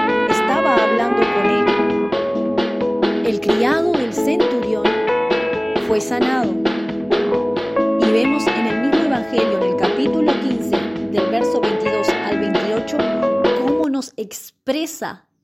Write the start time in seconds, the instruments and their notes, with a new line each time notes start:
Already playing: reed electric piano A3 C#4 E4, tonewheel organ A3 C#4 E4 A4
0.00 reed electric piano A4
0.08 upright bass E1, trumpet B4, kick, closed hi-hat
0.30 upright bass F#1, reed electric piano A3 C#4 F#4 A4, tonewheel organ F#4, trumpet A4, kick, snare, closed hi-hat
0.49 trumpet D5
0.54 upright bass C#2, trumpet C#5, kick, closed hi-hat
0.65 closed hi-hat
0.75 reed electric piano A3 C#4 F#4 B4, snare, closed hi-hat
0.87 muted upright bass stroke
0.98 upright bass F#1, trumpet G#4, closed hi-hat
1.09 reed electric piano A3 C#4 F#4 A4
1.21 upright bass E1, tonewheel organ G#3 B3 E4 G#4, clean electric guitar D4 F#4, kick, snare, closed hi-hat
1.34 snare
1.43 upright bass G#1, reed electric piano G#3 B3 E4 G#4, clean electric guitar E4 G#4, kick, closed hi-hat
1.66 upright bass G#1, clean electric guitar G#4 B4, reed electric piano B5, snare, closed hi-hat
1.77 reed electric piano G#3 B3 E4 G#4
1.89 upright bass F#1, kick, closed hi-hat
2.11 upright bass E1, tonewheel organ G#3 B3 E4 G#4, reed electric piano C#5, kick, snare, closed hi-hat
2.34 reed electric piano G#3 B3 E4, closed hi-hat
2.45 upright bass G#1
2.58 snare, closed hi-hat
2.69 muted upright bass stroke
2.80 upright bass F#1, reed electric piano B4, kick, closed hi-hat
3.02 reed electric piano G#3 B3 E4 G#4, snare, closed hi-hat
3.15 snare
3.26 upright bass E1, kick, closed hi-hat
3.37 upright bass G#1
3.47 upright bass F#1, reed electric piano G#4, snare, closed hi-hat
3.71 upright bass G#1, kick, closed hi-hat
3.93 upright bass A1, tonewheel organ E3 A3 C#4, kick, snare, closed hi-hat
4.16 upright bass E2, reed electric piano A3 C#4 E4 A4, closed hi-hat
4.40 reed electric piano B4, snare, closed hi-hat
4.51 muted upright bass stroke
4.62 upright bass C#2, kick, closed hi-hat
4.85 clean electric guitar G#4 B4, reed electric piano A4, snare, closed hi-hat
5.07 upright bass E2, clean electric guitar F#4 A4, reed electric piano B4, kick, closed hi-hat
5.29 upright bass C#2, clean electric guitar C#4 E4, snare, closed hi-hat
5.47 reed electric piano B4
5.53 upright bass F#1, reed electric piano A4, kick, closed hi-hat
5.75 upright bass E1, tonewheel organ G#3 B3 E4, reed electric piano G#4, kick, snare, closed hi-hat
5.98 closed hi-hat
6.08 upright bass G#1
6.21 snare, closed hi-hat
6.31 muted upright bass stroke
6.43 upright bass F#1, reed electric piano G#3 B3 E4, kick, closed hi-hat
6.65 snare, closed hi-hat
6.78 snare
6.88 upright bass E1, kick, closed hi-hat
7.00 upright bass G#1
7.10 upright bass F#1, reed electric piano G#4, snare, closed hi-hat
7.32 upright bass G#1, reed electric piano B4, kick, closed hi-hat
7.55 upright bass A1, tonewheel organ A3 C#4 E4, kick, snare, closed hi-hat
7.76 upright bass E2, reed electric piano A3 C#4 E4 C#5, closed hi-hat
8.02 snare, closed hi-hat
8.12 muted upright bass stroke
8.24 upright bass C#2, clean electric guitar A4 C#5, kick, closed hi-hat
8.46 clean electric guitar F#4 A4, snare, closed hi-hat
8.59 snare
8.70 upright bass E2, clean electric guitar C#4 E4, kick, closed hi-hat
8.91 upright bass C#2, reed electric piano A3 C#4 E4, snare, closed hi-hat
9.15 upright bass F#1, kick, closed hi-hat
9.37 upright bass E1, tonewheel organ G#3 B3, reed electric piano C#5, kick, snare, closed hi-hat
9.61 reed electric piano B4, closed hi-hat
9.71 upright bass G#1
9.83 reed electric piano G#4, snare, closed hi-hat
9.93 muted upright bass stroke
10.04 upright bass F#1, reed electric piano G#3 B3 E4 B4, kick, closed hi-hat
10.28 snare, closed hi-hat
10.50 upright bass E1, kick, closed hi-hat
10.61 upright bass G#1
10.73 upright bass F#1, snare, closed hi-hat
10.95 upright bass G#1, kick, closed hi-hat
11.17 reed electric piano A3 C#4 E4 C#5, tonewheel organ A3 C#4 E4, kick, snare, closed hi-hat
11.40 upright bass E2, reed electric piano B4, closed hi-hat
11.62 upright bass E2, reed electric piano A4, snare, closed hi-hat
11.86 upright bass A2, clean electric guitar A4 C#5, reed electric piano C#5, kick, closed hi-hat
12.08 clean electric guitar F#4 A4, snare, closed hi-hat
12.20 snare
12.31 upright bass F#2, reed electric piano A3 C#4 E4, clean electric guitar C#4 E4, kick, closed hi-hat
12.53 upright bass E2, snare, closed hi-hat
12.77 upright bass F#1, kick, closed hi-hat
12.98 upright bass E1, reed electric piano G#3 B3 E4 E5, tonewheel organ G#3 B3, kick, snare, closed hi-hat
13.22 reed electric piano C#5, closed hi-hat
13.32 upright bass G#1
13.44 reed electric piano B4, snare, closed hi-hat
13.55 muted upright bass stroke
13.67 upright bass F#1, reed electric piano B4, kick, closed hi-hat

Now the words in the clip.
estaba hablando con él, el criado del centurión fue sanado. Y vemos en el mismo Evangelio, en el capítulo 15, del verso 22 al 28, cómo nos expresa